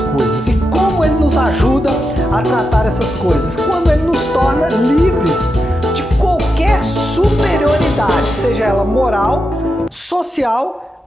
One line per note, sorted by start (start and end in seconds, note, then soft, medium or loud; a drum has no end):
0.00 0.19 A4 medium
0.05 0.37 D3 medium
0.18 0.44 A3 medium
0.18 0.45 D4 medium
0.18 0.45 A4 medium
0.18 0.72 A4 loud
0.18 closed hi-hat medium
0.33 closed hi-hat medium
0.47 0.79 D2 loud
0.47 kick loud
0.47 closed hi-hat medium
0.61 0.70 A3 medium
0.61 0.70 D4 medium
0.61 0.70 A4 medium
0.75 0.92 A3 medium
0.75 0.93 D4 medium
0.75 1.03 F#4 medium
0.75 0.93 A4 medium
0.75 cross-stick loud
0.75 closed hi-hat medium
0.89 1.11 A1 loud
0.89 closed hi-hat medium
1.03 1.21 A3 medium
1.03 1.21 D4 medium
1.03 1.31 E4 medium
1.03 1.21 F#4 medium
1.03 kick medium
1.03 closed hi-hat medium
1.18 1.50 D2 medium
1.31 1.60 A3 medium
1.31 1.60 D4 medium
1.31 1.58 E4 loud
1.31 1.61 F#4 medium
1.31 closed hi-hat medium
1.45 closed hi-hat medium
1.59 1.81 B1 medium
1.59 1.73 F#4 medium
1.59 kick loud
1.59 closed hi-hat medium
1.87 2.21 B1 medium
1.87 2.05 B3 medium
1.87 2.14 D4 medium
1.87 2.06 D4 medium
1.87 2.06 F#4 medium
1.87 cross-stick medium
1.87 closed hi-hat medium
2.02 closed hi-hat medium
2.16 2.34 B3 medium
2.16 2.34 D4 medium
2.16 2.46 E4 medium
2.16 2.34 F#4 medium
2.16 kick medium
2.16 closed hi-hat medium
2.31 2.62 B2 medium
2.45 2.70 B3 medium
2.45 2.70 D4 medium
2.45 3.25 F#4 medium
2.45 2.70 F#4 medium
2.45 closed hi-hat medium
2.58 closed hi-hat medium
2.72 3.05 B1 medium
2.72 kick loud
2.72 closed hi-hat medium
2.88 2.96 B3 medium
2.88 2.96 D4 medium
2.88 2.96 A4 medium
3.01 3.19 B3 medium
3.01 3.19 D4 medium
3.01 3.19 A4 medium
3.01 cross-stick loud
3.01 closed hi-hat loud
3.15 3.36 F#2 loud
3.15 closed hi-hat medium
3.29 3.47 B3 medium
3.29 3.47 D4 medium
3.29 3.47 E4 medium
3.29 3.57 A4 loud
3.29 kick medium
3.29 closed hi-hat medium
3.44 3.75 D#2 medium
3.57 3.86 B3 medium
3.57 3.86 D4 medium
3.57 3.86 E4 medium
3.57 4.16 A4 loud
3.57 closed hi-hat medium
3.71 closed hi-hat medium
3.85 4.07 E2 medium
3.85 kick loud
3.85 closed hi-hat medium
4.13 4.45 E2 medium
4.13 4.30 B3 medium
4.13 4.31 E4 medium
4.13 4.31 G4 medium
4.13 4.21 B4 loud
4.13 cross-stick loud
4.13 closed hi-hat medium
4.22 4.28 B4 medium
4.28 4.34 B4 medium
4.28 closed hi-hat medium
4.35 4.43 B4 medium
4.42 4.59 B3 medium
4.42 4.59 E4 medium
4.42 4.59 F#4 medium
4.42 4.51 B4 medium
4.42 kick medium
4.42 closed hi-hat medium
4.52 4.87 E3 medium
4.52 4.58 B4 medium
4.60 4.67 B4 medium
4.70 4.96 B3 medium
4.70 4.96 E4 medium
4.70 4.96 A4 medium
4.70 4.77 A4 medium
4.70 closed hi-hat medium
4.79 4.85 A4 medium
4.84 4.93 A4 medium
4.84 closed hi-hat medium
4.95 5.30 E2 medium
4.95 4.99 A4 medium
4.95 kick loud
4.95 closed hi-hat medium
5.01 5.07 A4 medium
5.10 5.21 B3 medium
5.10 5.21 E4 medium
5.10 5.16 A4 medium
5.10 5.21 A4 medium
5.17 5.23 A4 medium
5.26 5.44 B3 medium
5.26 5.44 E4 medium
5.26 5.44 A4 medium
5.26 5.82 A4 loud
5.26 cross-stick medium
5.26 closed hi-hat medium
5.40 5.62 B1 medium
5.40 closed hi-hat medium
5.54 5.72 B3 medium
5.54 5.72 E4 medium
5.54 5.72 F#4 medium
5.54 kick medium
5.54 closed hi-hat medium
5.69 6.00 E2 medium
5.82 6.11 B3 medium
5.82 6.11 E4 medium
5.82 6.11 G4 medium
5.82 7.77 A4 medium
5.82 closed hi-hat medium
5.97 closed hi-hat medium
6.11 6.32 A1 medium
6.11 kick loud
6.11 closed hi-hat medium
6.39 6.71 A1 medium
6.39 6.56 C#4 medium
6.39 6.56 E4 medium
6.39 6.56 A4 medium
6.39 cross-stick medium
6.39 closed hi-hat medium
6.53 closed hi-hat medium
6.67 6.85 C#4 medium
6.67 6.85 E4 medium
6.67 6.85 A4 loud
6.67 kick medium
6.67 closed hi-hat medium
6.81 7.13 A2 medium
6.95 7.21 C#4 medium
6.95 7.21 E4 medium
6.95 7.21 A4 loud
6.95 closed hi-hat medium
7.10 closed hi-hat medium
7.24 7.56 A1 loud
7.24 kick loud
7.24 snare medium
7.38 7.47 C#4 medium
7.38 7.47 E4 medium
7.38 7.47 A4 loud
7.38 snare medium
7.53 7.69 C#4 medium
7.53 7.69 E4 medium
7.53 8.05 G4 loud
7.53 7.69 A4 medium
7.66 7.77 E2 medium
7.66 snare medium
7.80 8.06 B1 loud
7.80 7.98 C#4 medium
7.80 7.98 E4 medium
7.80 7.98 B4 loud
7.80 kick medium
7.80 snare medium
8.08 8.34 A1 medium
8.08 8.37 C#4 medium
8.08 8.37 E4 medium
8.08 8.38 A4 loud
8.08 8.37 A4 medium
8.08 snare loud
8.23 snare loud
8.37 8.58 A1 medium
8.37 8.67 G4 medium
8.52 8.60 C#4 medium
8.52 8.60 E4 medium
8.52 8.60 A4 medium
8.65 9.08 A1 medium
8.65 8.82 C#4 medium
8.65 8.82 E4 medium
8.65 8.72 F#4 medium
8.65 8.82 G4 medium
8.74 8.80 F#4 medium
8.83 8.89 F#4 medium
8.91 9.10 C#4 medium
8.91 9.10 E4 medium
8.91 8.96 F#4 medium
8.91 9.10 A4 medium
8.98 9.03 F#4 medium
9.06 9.11 F#4 medium
9.13 9.19 F#4 medium
9.20 9.65 A1 medium
9.20 9.47 C#4 medium
9.20 9.47 E4 medium
9.20 9.26 F#4 medium
9.20 9.47 A4 medium
9.28 9.33 F#4 medium
9.36 9.41 F#4 medium
9.52 9.58 E4 medium
9.59 9.66 E4 medium
9.65 9.73 C#4 medium
9.65 9.73 E4 medium
9.65 9.73 A4 medium
9.74 9.81 E4 medium
9.78 9.88 A1 medium
9.78 9.88 C#4 medium
9.78 9.88 E4 medium
9.78 9.88 B4 medium
9.82 9.88 E4 medium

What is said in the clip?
coisas. E como ele nos ajuda a tratar essas coisas? Quando ele nos torna livres de qualquer superioridade, seja ela moral, social